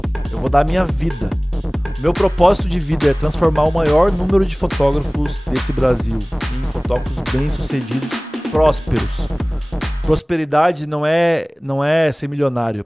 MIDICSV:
0, 0, Header, 1, 3, 480
1, 0, Start_track
1, 0, Tempo, 425532
1, 44, Time_signature, 4, 2, 24, 8
1, 11494, End_track
2, 0, Start_track
2, 0, Title_t, "Analog synth bass"
2, 0, Program_c, 0, 38
2, 170, Note_on_c, 0, 29, 76
2, 242, Note_off_c, 0, 29, 0
2, 410, Note_on_c, 0, 29, 81
2, 482, Note_off_c, 0, 29, 0
2, 763, Note_on_c, 0, 29, 97
2, 842, Note_off_c, 0, 29, 0
2, 889, Note_on_c, 0, 29, 85
2, 961, Note_off_c, 0, 29, 0
2, 1130, Note_on_c, 0, 29, 75
2, 1201, Note_off_c, 0, 29, 0
2, 1369, Note_on_c, 0, 29, 81
2, 1441, Note_off_c, 0, 29, 0
2, 1722, Note_on_c, 0, 29, 92
2, 1802, Note_off_c, 0, 29, 0
2, 1847, Note_on_c, 0, 29, 82
2, 1920, Note_off_c, 0, 29, 0
2, 2088, Note_on_c, 0, 29, 74
2, 2160, Note_off_c, 0, 29, 0
2, 2329, Note_on_c, 0, 29, 82
2, 2401, Note_off_c, 0, 29, 0
2, 2685, Note_on_c, 0, 29, 94
2, 2763, Note_off_c, 0, 29, 0
2, 2811, Note_on_c, 0, 29, 86
2, 2882, Note_off_c, 0, 29, 0
2, 3049, Note_on_c, 0, 29, 76
2, 3121, Note_off_c, 0, 29, 0
2, 3290, Note_on_c, 0, 29, 82
2, 3361, Note_off_c, 0, 29, 0
2, 3643, Note_on_c, 0, 29, 94
2, 3722, Note_off_c, 0, 29, 0
2, 3769, Note_on_c, 0, 29, 84
2, 3841, Note_off_c, 0, 29, 0
2, 4008, Note_on_c, 0, 29, 79
2, 4081, Note_off_c, 0, 29, 0
2, 4248, Note_on_c, 0, 29, 81
2, 4321, Note_off_c, 0, 29, 0
2, 4603, Note_on_c, 0, 29, 95
2, 4682, Note_off_c, 0, 29, 0
2, 4729, Note_on_c, 0, 29, 85
2, 4801, Note_off_c, 0, 29, 0
2, 4969, Note_on_c, 0, 29, 80
2, 5041, Note_off_c, 0, 29, 0
2, 5207, Note_on_c, 0, 29, 78
2, 5280, Note_off_c, 0, 29, 0
2, 5562, Note_on_c, 0, 29, 95
2, 5641, Note_off_c, 0, 29, 0
2, 5687, Note_on_c, 0, 29, 83
2, 5760, Note_off_c, 0, 29, 0
2, 5928, Note_on_c, 0, 29, 74
2, 6000, Note_off_c, 0, 29, 0
2, 6169, Note_on_c, 0, 29, 80
2, 6241, Note_off_c, 0, 29, 0
2, 6523, Note_on_c, 0, 29, 98
2, 6602, Note_off_c, 0, 29, 0
2, 6648, Note_on_c, 0, 29, 82
2, 6721, Note_off_c, 0, 29, 0
2, 6888, Note_on_c, 0, 29, 77
2, 6961, Note_off_c, 0, 29, 0
2, 7129, Note_on_c, 0, 29, 82
2, 7201, Note_off_c, 0, 29, 0
2, 7483, Note_on_c, 0, 29, 94
2, 7562, Note_off_c, 0, 29, 0
2, 7609, Note_on_c, 0, 29, 79
2, 7681, Note_off_c, 0, 29, 0
2, 7849, Note_on_c, 0, 29, 72
2, 7921, Note_off_c, 0, 29, 0
2, 8089, Note_on_c, 0, 29, 85
2, 8161, Note_off_c, 0, 29, 0
2, 8443, Note_on_c, 0, 29, 99
2, 8522, Note_off_c, 0, 29, 0
2, 8569, Note_on_c, 0, 29, 80
2, 8641, Note_off_c, 0, 29, 0
2, 9769, Note_on_c, 0, 29, 78
2, 9841, Note_off_c, 0, 29, 0
2, 10009, Note_on_c, 0, 29, 81
2, 10081, Note_off_c, 0, 29, 0
2, 10363, Note_on_c, 0, 29, 101
2, 10442, Note_off_c, 0, 29, 0
2, 10489, Note_on_c, 0, 29, 83
2, 10561, Note_off_c, 0, 29, 0
2, 10729, Note_on_c, 0, 29, 73
2, 10801, Note_off_c, 0, 29, 0
2, 10969, Note_on_c, 0, 29, 81
2, 11041, Note_off_c, 0, 29, 0
2, 11323, Note_on_c, 0, 29, 96
2, 11402, Note_off_c, 0, 29, 0
2, 11449, Note_on_c, 0, 29, 79
2, 11494, Note_off_c, 0, 29, 0
2, 11494, End_track
3, 0, Start_track
3, 0, Title_t, "Drums"
3, 43, Note_on_c, 9, 36, 127
3, 43, Note_on_c, 9, 42, 79
3, 156, Note_off_c, 9, 36, 0
3, 156, Note_off_c, 9, 42, 0
3, 170, Note_on_c, 9, 37, 96
3, 170, Note_on_c, 9, 42, 48
3, 283, Note_off_c, 9, 37, 0
3, 283, Note_off_c, 9, 42, 0
3, 284, Note_on_c, 9, 36, 62
3, 285, Note_on_c, 9, 46, 105
3, 396, Note_off_c, 9, 36, 0
3, 398, Note_off_c, 9, 46, 0
3, 411, Note_on_c, 9, 42, 50
3, 523, Note_off_c, 9, 42, 0
3, 524, Note_on_c, 9, 36, 119
3, 524, Note_on_c, 9, 42, 77
3, 637, Note_off_c, 9, 36, 0
3, 637, Note_off_c, 9, 42, 0
3, 650, Note_on_c, 9, 42, 51
3, 763, Note_off_c, 9, 42, 0
3, 764, Note_on_c, 9, 46, 97
3, 877, Note_off_c, 9, 46, 0
3, 890, Note_on_c, 9, 42, 52
3, 1003, Note_off_c, 9, 42, 0
3, 1004, Note_on_c, 9, 36, 127
3, 1004, Note_on_c, 9, 42, 83
3, 1117, Note_off_c, 9, 36, 0
3, 1117, Note_off_c, 9, 42, 0
3, 1130, Note_on_c, 9, 42, 53
3, 1243, Note_off_c, 9, 42, 0
3, 1245, Note_on_c, 9, 37, 85
3, 1245, Note_on_c, 9, 46, 111
3, 1357, Note_off_c, 9, 37, 0
3, 1357, Note_off_c, 9, 46, 0
3, 1370, Note_on_c, 9, 42, 52
3, 1482, Note_off_c, 9, 42, 0
3, 1484, Note_on_c, 9, 36, 126
3, 1484, Note_on_c, 9, 42, 78
3, 1597, Note_off_c, 9, 36, 0
3, 1597, Note_off_c, 9, 42, 0
3, 1610, Note_on_c, 9, 42, 52
3, 1723, Note_off_c, 9, 42, 0
3, 1725, Note_on_c, 9, 46, 97
3, 1838, Note_off_c, 9, 46, 0
3, 1851, Note_on_c, 9, 42, 52
3, 1964, Note_off_c, 9, 42, 0
3, 1964, Note_on_c, 9, 36, 120
3, 1965, Note_on_c, 9, 42, 75
3, 2077, Note_off_c, 9, 36, 0
3, 2078, Note_off_c, 9, 42, 0
3, 2091, Note_on_c, 9, 37, 96
3, 2091, Note_on_c, 9, 42, 49
3, 2204, Note_off_c, 9, 37, 0
3, 2204, Note_off_c, 9, 42, 0
3, 2204, Note_on_c, 9, 46, 102
3, 2317, Note_off_c, 9, 46, 0
3, 2330, Note_on_c, 9, 42, 51
3, 2443, Note_off_c, 9, 42, 0
3, 2444, Note_on_c, 9, 36, 115
3, 2445, Note_on_c, 9, 39, 112
3, 2445, Note_on_c, 9, 42, 72
3, 2557, Note_off_c, 9, 36, 0
3, 2558, Note_off_c, 9, 39, 0
3, 2558, Note_off_c, 9, 42, 0
3, 2569, Note_on_c, 9, 42, 48
3, 2682, Note_off_c, 9, 42, 0
3, 2684, Note_on_c, 9, 46, 90
3, 2797, Note_off_c, 9, 46, 0
3, 2810, Note_on_c, 9, 42, 48
3, 2923, Note_off_c, 9, 42, 0
3, 2924, Note_on_c, 9, 36, 123
3, 2924, Note_on_c, 9, 42, 76
3, 3037, Note_off_c, 9, 36, 0
3, 3037, Note_off_c, 9, 42, 0
3, 3050, Note_on_c, 9, 42, 50
3, 3163, Note_off_c, 9, 42, 0
3, 3164, Note_on_c, 9, 46, 106
3, 3277, Note_off_c, 9, 46, 0
3, 3290, Note_on_c, 9, 42, 50
3, 3403, Note_off_c, 9, 42, 0
3, 3404, Note_on_c, 9, 36, 116
3, 3405, Note_on_c, 9, 39, 114
3, 3405, Note_on_c, 9, 42, 73
3, 3517, Note_off_c, 9, 36, 0
3, 3518, Note_off_c, 9, 39, 0
3, 3518, Note_off_c, 9, 42, 0
3, 3530, Note_on_c, 9, 42, 50
3, 3643, Note_off_c, 9, 42, 0
3, 3645, Note_on_c, 9, 46, 90
3, 3757, Note_off_c, 9, 46, 0
3, 3770, Note_on_c, 9, 42, 50
3, 3883, Note_off_c, 9, 42, 0
3, 3883, Note_on_c, 9, 36, 113
3, 3884, Note_on_c, 9, 42, 78
3, 3996, Note_off_c, 9, 36, 0
3, 3997, Note_off_c, 9, 42, 0
3, 4011, Note_on_c, 9, 37, 95
3, 4011, Note_on_c, 9, 42, 51
3, 4123, Note_off_c, 9, 37, 0
3, 4123, Note_off_c, 9, 42, 0
3, 4123, Note_on_c, 9, 36, 60
3, 4124, Note_on_c, 9, 46, 95
3, 4236, Note_off_c, 9, 36, 0
3, 4237, Note_off_c, 9, 46, 0
3, 4250, Note_on_c, 9, 42, 50
3, 4363, Note_off_c, 9, 42, 0
3, 4363, Note_on_c, 9, 36, 116
3, 4365, Note_on_c, 9, 39, 114
3, 4365, Note_on_c, 9, 42, 74
3, 4476, Note_off_c, 9, 36, 0
3, 4478, Note_off_c, 9, 39, 0
3, 4478, Note_off_c, 9, 42, 0
3, 4491, Note_on_c, 9, 42, 48
3, 4603, Note_off_c, 9, 42, 0
3, 4604, Note_on_c, 9, 46, 89
3, 4717, Note_off_c, 9, 46, 0
3, 4729, Note_on_c, 9, 42, 49
3, 4842, Note_off_c, 9, 42, 0
3, 4843, Note_on_c, 9, 36, 119
3, 4845, Note_on_c, 9, 42, 77
3, 4956, Note_off_c, 9, 36, 0
3, 4957, Note_off_c, 9, 42, 0
3, 4969, Note_on_c, 9, 42, 49
3, 5082, Note_off_c, 9, 42, 0
3, 5083, Note_on_c, 9, 46, 105
3, 5196, Note_off_c, 9, 46, 0
3, 5209, Note_on_c, 9, 42, 50
3, 5322, Note_off_c, 9, 42, 0
3, 5323, Note_on_c, 9, 36, 118
3, 5323, Note_on_c, 9, 39, 122
3, 5323, Note_on_c, 9, 42, 74
3, 5436, Note_off_c, 9, 36, 0
3, 5436, Note_off_c, 9, 39, 0
3, 5436, Note_off_c, 9, 42, 0
3, 5448, Note_on_c, 9, 42, 54
3, 5561, Note_off_c, 9, 42, 0
3, 5563, Note_on_c, 9, 46, 89
3, 5676, Note_off_c, 9, 46, 0
3, 5690, Note_on_c, 9, 42, 47
3, 5802, Note_off_c, 9, 42, 0
3, 5803, Note_on_c, 9, 36, 119
3, 5804, Note_on_c, 9, 42, 77
3, 5916, Note_off_c, 9, 36, 0
3, 5917, Note_off_c, 9, 42, 0
3, 5929, Note_on_c, 9, 37, 92
3, 5929, Note_on_c, 9, 42, 48
3, 6042, Note_off_c, 9, 37, 0
3, 6042, Note_off_c, 9, 42, 0
3, 6043, Note_on_c, 9, 46, 98
3, 6156, Note_off_c, 9, 46, 0
3, 6169, Note_on_c, 9, 42, 51
3, 6281, Note_off_c, 9, 42, 0
3, 6283, Note_on_c, 9, 39, 118
3, 6283, Note_on_c, 9, 42, 77
3, 6284, Note_on_c, 9, 36, 112
3, 6396, Note_off_c, 9, 36, 0
3, 6396, Note_off_c, 9, 39, 0
3, 6396, Note_off_c, 9, 42, 0
3, 6409, Note_on_c, 9, 42, 53
3, 6522, Note_off_c, 9, 42, 0
3, 6523, Note_on_c, 9, 46, 87
3, 6636, Note_off_c, 9, 46, 0
3, 6649, Note_on_c, 9, 42, 52
3, 6762, Note_off_c, 9, 42, 0
3, 6763, Note_on_c, 9, 42, 81
3, 6764, Note_on_c, 9, 36, 116
3, 6875, Note_off_c, 9, 42, 0
3, 6877, Note_off_c, 9, 36, 0
3, 6889, Note_on_c, 9, 42, 52
3, 7001, Note_off_c, 9, 42, 0
3, 7002, Note_on_c, 9, 46, 104
3, 7115, Note_off_c, 9, 46, 0
3, 7128, Note_on_c, 9, 42, 52
3, 7241, Note_off_c, 9, 42, 0
3, 7243, Note_on_c, 9, 39, 121
3, 7243, Note_on_c, 9, 42, 76
3, 7244, Note_on_c, 9, 36, 118
3, 7355, Note_off_c, 9, 39, 0
3, 7355, Note_off_c, 9, 42, 0
3, 7357, Note_off_c, 9, 36, 0
3, 7368, Note_on_c, 9, 42, 55
3, 7481, Note_off_c, 9, 42, 0
3, 7483, Note_on_c, 9, 46, 87
3, 7596, Note_off_c, 9, 46, 0
3, 7608, Note_on_c, 9, 42, 51
3, 7720, Note_off_c, 9, 42, 0
3, 7723, Note_on_c, 9, 42, 80
3, 7725, Note_on_c, 9, 36, 117
3, 7835, Note_off_c, 9, 42, 0
3, 7837, Note_off_c, 9, 36, 0
3, 7849, Note_on_c, 9, 37, 87
3, 7849, Note_on_c, 9, 42, 52
3, 7961, Note_off_c, 9, 37, 0
3, 7961, Note_off_c, 9, 42, 0
3, 7963, Note_on_c, 9, 46, 100
3, 7965, Note_on_c, 9, 36, 61
3, 8076, Note_off_c, 9, 46, 0
3, 8077, Note_off_c, 9, 36, 0
3, 8089, Note_on_c, 9, 42, 52
3, 8202, Note_off_c, 9, 42, 0
3, 8204, Note_on_c, 9, 39, 119
3, 8204, Note_on_c, 9, 42, 80
3, 8205, Note_on_c, 9, 36, 111
3, 8317, Note_off_c, 9, 36, 0
3, 8317, Note_off_c, 9, 39, 0
3, 8317, Note_off_c, 9, 42, 0
3, 8330, Note_on_c, 9, 37, 83
3, 8330, Note_on_c, 9, 42, 52
3, 8443, Note_off_c, 9, 37, 0
3, 8443, Note_off_c, 9, 42, 0
3, 8443, Note_on_c, 9, 46, 91
3, 8556, Note_off_c, 9, 46, 0
3, 8570, Note_on_c, 9, 42, 51
3, 8683, Note_off_c, 9, 42, 0
3, 8684, Note_on_c, 9, 38, 64
3, 8684, Note_on_c, 9, 42, 79
3, 8797, Note_off_c, 9, 38, 0
3, 8797, Note_off_c, 9, 42, 0
3, 8810, Note_on_c, 9, 38, 56
3, 8810, Note_on_c, 9, 42, 54
3, 8922, Note_off_c, 9, 38, 0
3, 8922, Note_off_c, 9, 42, 0
3, 8924, Note_on_c, 9, 38, 74
3, 8924, Note_on_c, 9, 46, 101
3, 9037, Note_off_c, 9, 38, 0
3, 9037, Note_off_c, 9, 46, 0
3, 9049, Note_on_c, 9, 38, 68
3, 9049, Note_on_c, 9, 42, 52
3, 9162, Note_off_c, 9, 38, 0
3, 9162, Note_off_c, 9, 42, 0
3, 9163, Note_on_c, 9, 38, 89
3, 9163, Note_on_c, 9, 39, 122
3, 9163, Note_on_c, 9, 42, 82
3, 9276, Note_off_c, 9, 38, 0
3, 9276, Note_off_c, 9, 39, 0
3, 9276, Note_off_c, 9, 42, 0
3, 9290, Note_on_c, 9, 42, 55
3, 9402, Note_off_c, 9, 42, 0
3, 9404, Note_on_c, 9, 38, 96
3, 9404, Note_on_c, 9, 46, 87
3, 9517, Note_off_c, 9, 38, 0
3, 9517, Note_off_c, 9, 46, 0
3, 9529, Note_on_c, 9, 38, 84
3, 9529, Note_on_c, 9, 42, 53
3, 9642, Note_off_c, 9, 38, 0
3, 9642, Note_off_c, 9, 42, 0
3, 9644, Note_on_c, 9, 36, 123
3, 9644, Note_on_c, 9, 42, 85
3, 9757, Note_off_c, 9, 36, 0
3, 9757, Note_off_c, 9, 42, 0
3, 9770, Note_on_c, 9, 37, 85
3, 9770, Note_on_c, 9, 42, 54
3, 9882, Note_off_c, 9, 37, 0
3, 9882, Note_off_c, 9, 42, 0
3, 9884, Note_on_c, 9, 46, 102
3, 9997, Note_off_c, 9, 46, 0
3, 10009, Note_on_c, 9, 42, 52
3, 10122, Note_off_c, 9, 42, 0
3, 10123, Note_on_c, 9, 36, 113
3, 10124, Note_on_c, 9, 39, 121
3, 10124, Note_on_c, 9, 42, 81
3, 10236, Note_off_c, 9, 36, 0
3, 10236, Note_off_c, 9, 39, 0
3, 10236, Note_off_c, 9, 42, 0
3, 10250, Note_on_c, 9, 42, 55
3, 10362, Note_off_c, 9, 42, 0
3, 10364, Note_on_c, 9, 46, 92
3, 10477, Note_off_c, 9, 46, 0
3, 10489, Note_on_c, 9, 42, 54
3, 10602, Note_off_c, 9, 42, 0
3, 10603, Note_on_c, 9, 36, 126
3, 10603, Note_on_c, 9, 42, 82
3, 10716, Note_off_c, 9, 36, 0
3, 10716, Note_off_c, 9, 42, 0
3, 10729, Note_on_c, 9, 42, 54
3, 10842, Note_off_c, 9, 42, 0
3, 10844, Note_on_c, 9, 46, 106
3, 10957, Note_off_c, 9, 46, 0
3, 10969, Note_on_c, 9, 42, 54
3, 11082, Note_off_c, 9, 42, 0
3, 11083, Note_on_c, 9, 36, 122
3, 11084, Note_on_c, 9, 39, 122
3, 11084, Note_on_c, 9, 42, 82
3, 11196, Note_off_c, 9, 36, 0
3, 11197, Note_off_c, 9, 39, 0
3, 11197, Note_off_c, 9, 42, 0
3, 11210, Note_on_c, 9, 42, 57
3, 11323, Note_off_c, 9, 42, 0
3, 11324, Note_on_c, 9, 46, 92
3, 11437, Note_off_c, 9, 46, 0
3, 11449, Note_on_c, 9, 42, 54
3, 11494, Note_off_c, 9, 42, 0
3, 11494, End_track
0, 0, End_of_file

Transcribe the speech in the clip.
Eu vou dar a minha vida. Meu propósito de vida é transformar o maior número de fotógrafos desse Brasil em fotógrafos bem-sucedidos, prósperos. Prosperidade não é não é ser milionário.